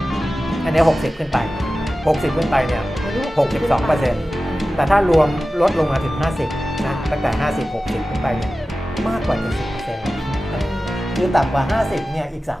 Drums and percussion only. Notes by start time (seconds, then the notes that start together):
0.12 snare
0.23 mid tom
0.37 mid tom
0.52 snare
0.64 floor tom
0.77 kick, crash
1.05 ride
1.33 snare, ride
1.60 kick, ride
1.87 kick, ride
2.14 ride
2.42 snare, ride
2.69 kick, ride
2.85 snare
2.96 kick, ride
3.23 ride
3.51 snare, ride
3.78 kick, ride
4.05 kick, ride
4.33 ride
4.60 snare, ride
4.87 kick, ride
5.14 kick, ride
5.41 ride
5.67 snare, ride
5.96 kick, ride
6.23 kick, ride
6.50 ride
6.78 snare, ride
7.05 kick, ride
7.32 kick, ride
7.61 snare, ride
7.88 snare, ride
8.15 kick, ride
8.42 kick, ride
8.70 ride
8.97 snare, ride
9.24 kick, ride
9.52 kick, crash
9.79 ride
10.06 snare, ride
10.34 kick, ride
10.61 kick, ride
10.87 ride
11.16 snare, ride
11.42 kick, ride
11.58 snare
11.70 kick, ride
11.97 ride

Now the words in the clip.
อันนี้หกสิบขึ้นไปอ่าหกสิบขึ้นไปเนี่ยอายุหกสิบสองเปอร์เซ็นต์แต่ถ้ารวม ลดลงมาถึง 50นะค่ะตั้งแต่ 50 60 ขึ้นไปเนี่ย มากกว่า 70%เลย เออคือต่ำกว่า 50เนี่ยอีก